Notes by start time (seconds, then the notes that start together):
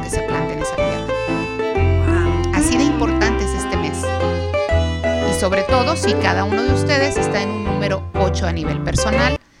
Already playing: G1 C5
0.13 E4 A4
0.28 C3 E3 G3 C4 E4 A4
0.61 G4 C5
0.78 A1 E3 A3 C4 E4 A4 D5
1.09 A4 C5
1.27 E3 A3 C4 E4 A4
1.59 E4 A4
1.75 F1 F3 C4 E4 G4 A4
2.07 C4 F4
2.25 F3 C4 E4 A4
2.56 C4 E4
2.74 C2 C3 G3 A#3 C4 E4 G4
3.06 C4 E4
3.22 C3 G3 A#3 C4 E4 G4
3.57 G#3 C4 F4 G4
3.72 F2 F3 C4 F4 G#4
4.03 G4 C5
4.20 F3 C4 F4 G#4 C5
4.54 G#4 D5
4.69 E2 E3 B3 D4 G#4 B4 E5
5.03 B3 D4 E4 G#4 B4 E5
5.21 E3 B3 D4 G#4
5.52 G#4 D5
5.68 F#2 C3 F#3 A3 D4 F#4 C5
6.02 C4 D4 F#4 A4 B4
6.19 C3 F#3 A3 D4 F#4
6.52 D4 G4
6.67 G2 D3 F3 B3 D4 G4
7.00 E4 G4
7.16 G2 D3 F3 B3 D4 F4 G4 A4
7.65 F2 D3 F3 B3 D4 G4
8.14 E2 D3 F3 B3 D4 F4 G4
8.63 D2 D3 F3 C4 D4 A4
8.98 G4 C5
9.13 D3 F3 C4 D4 A4 D5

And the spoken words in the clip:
que se planta en esa tierra. Así de importante es este mes. Y sobre todo si cada uno de ustedes está en un número 8 a nivel personal,